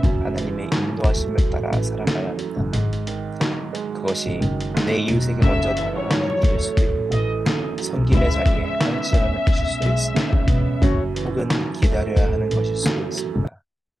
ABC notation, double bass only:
X:1
M:4/4
L:1/16
Q:"Swing 16ths" 1/4=89
K:F#dor
V:1 name="Double bass" clef=bass
F,,,3 z6 A,,, A,,,2 z3 F,,, | G,,,3 z6 F,,, F,,,2 z2 E,,,2 | F,,,3 z6 A,,, A,,,2 z3 B,,, | C,,3 z6 B,,, B,,,2 z2 E,,,2 |
F,,,3 z6 A,,, A,,,2 z3 F,,, |]